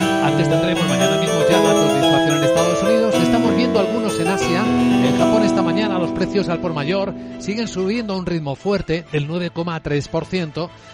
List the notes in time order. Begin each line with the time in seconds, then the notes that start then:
0.01 G3 E4 G5
0.27 D3
0.51 E3
0.75 F#3 F#5
0.88 D5
1.00 G3 E5
1.26 A3 D5
1.40 C5
1.51 G#3 E4 B4
1.65 D5
1.76 E5
1.89 F5
2.02 E3 G#5
2.30 E5
2.43 C5
2.56 A2 D5
2.85 C5
3.13 B2 E4 B4
3.44 F#2
3.75 A2
4.09 A4
4.26 G4
4.41 B2 F#4
4.65 E2
4.78 B2
4.91 G3
5.05 B3
5.19 E4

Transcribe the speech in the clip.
Antes tendremos mañana mismo ya datos de inflación en Estados Unidos, estamos viendo algunos en Asia, en Japón esta mañana los precios al por mayor siguen subiendo a un ritmo fuerte del 9,3%,